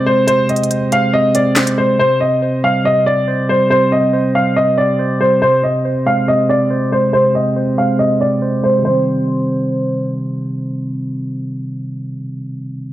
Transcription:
Already playing: tine electric piano C3 G#3 C4 C5
0.06 tine electric piano G#3, upright piano C5
0.27 tine electric piano C3, upright piano C5, closed hi-hat
0.49 tine electric piano C4, upright piano D#5, closed hi-hat
0.56 closed hi-hat
0.64 closed hi-hat
0.71 tine electric piano C5, closed hi-hat
0.92 tine electric piano G#3, upright piano F5, closed hi-hat
1.13 tine electric piano C3, upright piano D#5
1.35 tine electric piano C4, upright piano D5, closed hi-hat
1.56 tine electric piano C5, snare, clap
1.67 closed hi-hat
1.78 tine electric piano G#3, upright piano C5
1.99 tine electric piano C3, upright piano C5
2.21 tine electric piano C4, upright piano D#5
2.42 tine electric piano C5
2.64 tine electric piano G3, upright piano F5
2.85 tine electric piano C3, upright piano D#5
3.06 tine electric piano C4, upright piano D5
3.28 tine electric piano C5
3.49 tine electric piano G3, upright piano C5
3.70 tine electric piano C3, upright piano C5
3.92 tine electric piano C4, upright piano D#5
4.13 tine electric piano C5
4.35 tine electric piano G3, upright piano F5
4.56 tine electric piano C3, upright piano D#5
4.78 tine electric piano C4, upright piano D5
4.99 tine electric piano C5
5.20 tine electric piano G3, upright piano C5
5.42 tine electric piano C3, upright piano C5
5.63 tine electric piano C4, upright piano D#5
5.85 tine electric piano C5
6.06 tine electric piano G#3, upright piano F5
6.28 tine electric piano C3, upright piano D#5
6.49 tine electric piano C4, upright piano D5
6.71 tine electric piano C5
6.92 tine electric piano G#3, upright piano C5
7.13 tine electric piano C3, upright piano C5
7.35 tine electric piano C4, upright piano D#5
7.56 tine electric piano C5
7.77 tine electric piano G#3, upright piano F5
7.99 tine electric piano C3, upright piano D#5
8.20 tine electric piano C4, upright piano D5
8.42 tine electric piano C5
8.63 tine electric piano G#3, upright piano C5
8.79 tine electric piano C3 D#3
8.85 tine electric piano G3, upright piano C5
8.91 tine electric piano C4

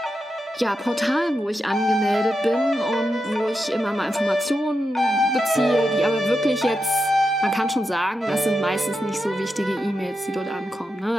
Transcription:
0.04 erhu D5, high woodblock
0.15 erhu E5
0.21 erhu D5
0.30 erhu E5
0.38 erhu D5
0.47 erhu E5
0.54 erhu D5
0.62 erhu E5
0.69 erhu D5
0.75 dizi E5, erhu E5
0.81 dizi D5, erhu D5
0.87 high woodblock, low woodblock
1.68 dizi G5, high woodblock
1.74 erhu G5
2.14 erhu E5
2.32 dizi D5, erhu D5
2.52 erhu E5, dizi E5, high woodblock, low woodblock
2.73 dizi D5, erhu D5
2.81 dizi B4
2.85 dizi D5
2.92 erhu B4
3.12 dizi B4, erhu B4
3.32 erhu D5, high woodblock
3.40 erhu E5
3.48 erhu D5
3.55 erhu E5
3.63 erhu D5
3.72 erhu E5
3.79 erhu D5
3.87 erhu E5
3.95 erhu D5
4.04 erhu E5
4.10 dizi D5, erhu D5
4.15 high woodblock, low woodblock
4.95 dizi G5, erhu G5, high woodblock
5.03 dizi A5
5.11 dizi G5
5.39 erhu E5, dizi E5
5.55 guzheng D3, erhu D5, dizi D5
5.78 high woodblock, low woodblock
6.61 dizi G5, erhu G5, high woodblock
6.67 erhu A5
6.77 erhu G5, dizi G5
7.46 high woodblock, low woodblock
8.21 erhu E5
8.27 guzheng D3, erhu D5
8.72 erhu B4
8.93 erhu A4
9.14 erhu B4
9.56 erhu B4
9.77 erhu G4
9.96 erhu G4

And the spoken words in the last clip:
ja, Portalen, wo ich angemeldet bin und wo ich immer mal Informationen beziehe, die aber wirklich jetzt man kann schon sagen, das sind meistens nicht so wichtige E-Mails, die dort ankommen. Ne?